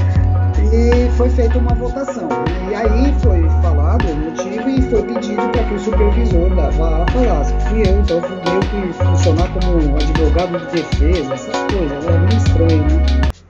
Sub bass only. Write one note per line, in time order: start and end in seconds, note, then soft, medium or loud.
0.00 0.12 F#2 medium
0.16 0.50 F#2 medium
0.54 1.67 C#2 medium
1.70 1.90 G#1 medium
2.85 3.20 B1 medium
3.23 3.97 D#2 medium
4.00 4.21 G#1 loud
4.77 4.98 G#1 medium
5.93 6.27 B1 medium
6.31 6.66 B1 medium
6.70 7.82 G#1 medium
7.85 8.05 C#2 medium
9.00 9.35 F#2 medium
9.39 10.13 G#1 loud
10.16 10.36 C#2 loud
10.93 11.13 C#2 medium
12.08 12.43 F#2 medium
12.46 12.81 F#2 medium
12.85 13.30 C#2 medium